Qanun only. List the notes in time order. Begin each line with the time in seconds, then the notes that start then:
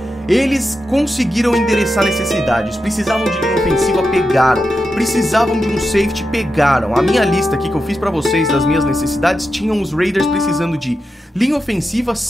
Already playing: A#4 C5 D5
1.53 A#4
1.73 C5
2.02 D5
2.31 D#5
3.07 D5
3.26 C5
3.42 A#4
3.57 A4
3.70 G4
3.82 A4
3.94 F#4
4.04 G4
4.16 F#4
4.30 G4
4.55 A4
4.64 A4
4.70 A4
4.77 A4
4.85 A4
4.92 A4
5.00 A4
5.08 A4
5.15 A4
5.24 A4
5.32 A4
5.40 A4
5.47 A4
5.54 A4
5.62 A4
5.69 A4
5.76 A4
5.82 A4
6.96 F#4
7.08 G4
8.25 A4
8.49 D4
10.20 D4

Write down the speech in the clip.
Eles conseguiram endereçar necessidades, precisavam de linha ofensiva, pegaram. Precisavam de um safety, pegaram. A minha lista aqui que eu fiz para vocês das minhas necessidades tinham os Raiders precisando de linha ofensiva,